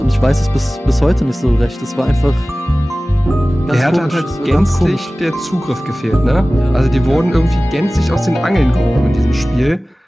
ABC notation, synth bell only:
X:1
M:4/4
L:1/8
Q:1/4=74
K:Gphr
V:1 name="Synth bell"
d'3 z3 d' c' | e' f' e' d'2 c' d' e'- | e'3 z4 z |]